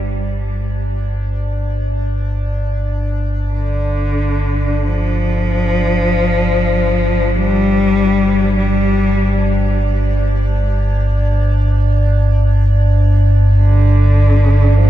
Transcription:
Already playing: synth drone G1 G2 D4
3.54 cello D3
4.82 cello F3
7.34 cello G3
8.56 cello G3
13.56 cello D3
14.76 cello F3

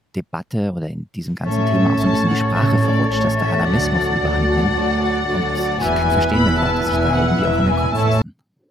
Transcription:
1.43 double bass section A1, cello section A2, viola section A3 C#4, violin section A4 C#5 E5, oboe C#5, flute A6
1.72 viola section A3 C#4, violin section A4 C#5
1.99 double bass section A1, cello section A2, viola section A3 C#4, violin section A4 C#5 A5
2.28 viola section A3 C#4, violin section A4 C#5 F#5
2.54 double bass section A1, cello section A2, viola section A3 C#4, violin section A4 C#5 E5
2.82 viola section A3 C#4, violin section A4 C#5 D5
3.09 double bass section A1, cello section A2, viola section A3 C#4, violin section A4 C#5
3.37 viola section A3 C#4, violin section A4 C#5 E5
3.63 double bass section D2, cello section D2, viola section F#3 F#4, violin section A4 D5 F#5, oboe D5
3.92 viola section F#3 F#4, violin section A4 D5
4.18 double bass section D2, cello section D2, viola section F#3 F#4, violin section A4 D5
4.46 viola section F#3 F#4, violin section A4 D5
4.72 cello section D2, double bass section D2, viola section F#3 F#4, violin section A4 D5
4.99 viola section F#3 F#4, violin section A4 D5
5.26 cello section D2, double bass section D2, viola section F#3 F#4, violin section A4 D5
5.53 viola section F#3 F#4, violin section A4 D5
5.80 double bass section E1, cello section E2, viola section B3 E4, violin section E4 B4 G#5, oboe B4, flute E6
6.07 viola section B3 E4, violin section E4 B4
6.33 double bass section E1, cello section E2, viola section B3 E4, violin section E4 B4 B5
6.59 viola section B3 E4, violin section E4 B4 A5
6.87 double bass section E1, cello section E2, viola section B3 E4, violin section E4 B4 G#5
7.13 viola section B3 E4, violin section E4 B4 F#5
7.40 double bass section E1, cello section E2, viola section B3 E4, violin section E4 B4 E5
7.67 viola section B3 E4, violin section E4 B4 G#5
7.94 double bass section A1, cello section A2, viola section A3 E4, violin section E4 C#5 A5, oboe C#5

